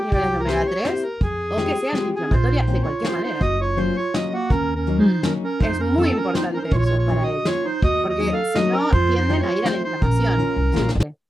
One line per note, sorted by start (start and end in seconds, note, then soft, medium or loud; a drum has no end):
0.00 0.12 G4 medium
0.12 0.59 C2 medium
0.12 0.41 G4 loud
0.12 kick medium
0.12 closed hi-hat soft
0.40 0.49 A#4 medium
0.46 0.66 A#3 medium
0.46 0.66 C4 soft
0.46 0.67 E4 medium
0.46 0.67 G4 medium
0.46 0.67 C5 medium
0.46 snare medium
0.46 closed hi-hat soft
0.67 0.85 C#5 medium
0.84 1.03 A#3 medium
0.84 1.03 C4 medium
0.84 1.04 E4 medium
0.84 1.04 G4 medium
0.84 1.04 C5 medium
0.84 snare medium
0.84 closed hi-hat soft
1.03 1.22 A#4 medium
1.21 1.69 F2 medium
1.21 2.10 G#4 medium
1.21 kick medium
1.21 closed hi-hat soft
1.57 1.76 G#3 medium
1.57 1.76 C4 soft
1.57 1.77 F4 soft
1.57 1.77 G4 medium
1.57 snare soft
1.57 closed hi-hat soft
1.92 2.12 G#3 medium
1.92 2.13 C4 medium
1.92 2.13 F4 medium
1.92 2.13 G4 medium
1.92 snare medium
1.92 closed hi-hat soft
2.16 2.32 C4 medium
2.16 2.33 G#4 medium
2.31 2.79 A#1 medium
2.31 2.56 F4 medium
2.31 2.57 C5 medium
2.31 kick medium
2.31 closed hi-hat soft
2.58 2.81 D#4 medium
2.58 2.82 C5 medium
2.67 2.87 A#3 medium
2.67 2.87 C4 soft
2.67 2.87 C#4 medium
2.67 2.87 F4 medium
2.67 closed hi-hat soft
2.83 3.04 F4 medium
2.83 3.07 C#5 medium
3.03 3.22 A#3 medium
3.03 3.22 C4 soft
3.03 3.23 C#4 medium
3.03 3.23 F4 medium
3.03 3.22 C5 medium
3.03 snare medium
3.03 closed hi-hat soft
3.24 3.41 D#4 medium
3.24 3.42 C5 medium
3.40 3.88 F#1 medium
3.40 3.59 F#4 medium
3.40 3.60 D#5 loud
3.40 kick medium
3.40 closed hi-hat soft
3.61 3.77 F4 medium
3.61 3.79 C#5 medium
3.76 3.96 F#3 medium
3.76 3.96 A#3 medium
3.76 3.96 C#4 medium
3.76 3.97 F4 medium
3.76 3.96 F4 medium
3.76 3.97 C5 medium
3.76 closed hi-hat soft
3.97 4.14 F4 medium
3.97 4.15 C#5 medium
4.14 4.33 F#3 medium
4.14 4.33 A#3 medium
4.14 4.33 C#4 soft
4.14 4.34 F4 medium
4.14 4.32 F#4 medium
4.14 4.33 D#5 medium
4.14 snare medium
4.14 closed hi-hat soft
4.33 4.50 A#3 medium
4.33 4.52 F#4 medium
4.50 4.98 D#2 loud
4.50 4.74 C#4 medium
4.50 4.74 A#4 loud
4.50 kick medium
4.50 closed hi-hat soft
4.75 4.98 C#4 medium
4.75 4.98 A#4 medium
4.87 5.06 F#3 medium
4.87 5.06 A#3 medium
4.87 5.07 C#4 soft
4.87 5.07 D#4 medium
4.87 closed hi-hat soft
4.99 5.22 D#4 medium
4.99 5.25 C5 medium
5.22 5.42 F#3 medium
5.22 5.43 A#3 soft
5.22 5.32 C#4 medium
5.22 5.43 C#4 soft
5.22 5.43 D#4 medium
5.22 5.33 A#4 medium
5.22 snare medium
5.22 closed hi-hat medium
5.43 5.60 C#4 medium
5.43 5.62 A#4 medium
5.60 6.09 F2 medium
5.60 5.79 D#4 medium
5.60 5.81 C5 medium
5.60 kick medium
5.60 closed hi-hat soft
5.80 5.97 C#4 medium
5.80 5.99 A#4 medium
5.97 6.17 F3 medium
5.97 6.17 A#3 soft
5.97 6.16 C4 medium
5.97 6.17 C4 soft
5.97 6.17 D#4 medium
5.97 6.18 A4 medium
5.97 closed hi-hat soft
6.17 6.34 C#4 medium
6.17 6.35 A#4 medium
6.34 6.54 F3 medium
6.34 6.54 A#3 medium
6.34 6.54 C4 soft
6.34 6.54 D#4 medium
6.34 6.45 D#4 medium
6.34 6.44 C5 medium
6.34 snare medium
6.34 closed hi-hat soft
6.54 6.60 C#4 medium
6.54 6.59 A#4 medium
6.54 6.63 C5 medium
6.62 6.73 C#4 medium
6.62 6.64 D#4 medium
6.62 6.72 A#4 medium
6.71 7.20 A#1 medium
6.71 6.79 F4 medium
6.71 6.76 C#5 loud
6.71 kick medium
6.71 closed hi-hat soft
6.78 6.85 F4 medium
6.78 6.84 C#5 medium
6.85 6.97 F4 medium
6.85 6.97 C#5 loud
6.97 7.20 F4 medium
6.97 7.23 C#5 medium
7.08 7.27 F3 medium
7.08 7.28 A#3 soft
7.08 7.28 C#4 medium
7.08 7.28 F4 medium
7.08 closed hi-hat soft
7.21 7.44 F#4 medium
7.21 7.47 D#5 medium
7.45 7.64 F3 medium
7.45 7.64 A#3 soft
7.45 7.65 C#4 medium
7.45 7.63 F4 medium
7.45 7.65 F4 medium
7.45 7.66 C#5 medium
7.45 snare medium
7.45 closed hi-hat soft
7.65 7.81 D#4 medium
7.65 7.84 C5 medium
7.82 8.30 D#2 medium
7.82 8.06 F#4 medium
7.82 8.08 D#5 loud
7.82 kick medium
7.82 closed hi-hat soft
8.08 8.30 F#4 medium
8.08 8.34 D#5 medium
8.19 8.38 F#3 medium
8.19 8.38 A#3 medium
8.19 8.38 C#4 medium
8.19 8.38 D#4 medium
8.19 closed hi-hat soft
8.32 8.55 A4 medium
8.32 8.57 F5 medium
8.55 8.74 F#3 medium
8.55 8.75 A#3 medium
8.55 8.75 C#4 medium
8.55 8.75 D#4 medium
8.55 8.74 F#4 medium
8.55 8.75 D#5 loud
8.55 snare medium
8.55 closed hi-hat medium
8.72 8.92 A#4 medium
8.78 8.93 C#4 medium
8.92 9.40 F2 loud
8.92 9.16 F4 loud
8.92 9.14 C5 loud
8.92 kick medium
8.92 closed hi-hat medium
9.16 9.40 D#4 medium
9.16 9.41 C5 medium
9.29 9.47 F3 medium
9.29 9.48 A3 medium
9.29 9.48 C4 medium
9.29 9.48 F4 medium
9.29 closed hi-hat soft
9.41 9.64 F4 medium
9.41 9.66 C#5 medium
9.64 9.83 F3 medium
9.64 9.83 A3 medium
9.64 9.84 C4 medium
9.64 9.84 F4 medium
9.64 9.83 C5 medium
9.64 snare medium
9.64 closed hi-hat soft
9.69 9.84 F4 medium
9.84 10.02 D#4 medium
9.84 10.02 C5 medium
10.02 10.38 A#1 medium
10.02 10.91 C#4 medium
10.02 10.90 A#4 medium
10.02 kick medium
10.02 closed hi-hat soft
10.37 10.56 F3 medium
10.37 10.57 A#3 medium
10.37 10.57 C#4 medium
10.37 10.57 F4 medium
10.37 closed hi-hat soft
10.56 10.73 C2 medium
10.73 10.93 A#1 medium
10.73 10.93 F3 medium
10.73 10.94 A#3 medium
10.73 10.94 C#4 medium
10.73 10.94 F4 medium
10.73 snare medium
10.89 snare soft
10.95 11.03 A1 medium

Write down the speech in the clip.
niveles de omega 3 o que sea antiinflamatoria de cualquier manera. Mm. Es muy importante eso para ellos, porque si no tienden a ir a la inflamación, siempre.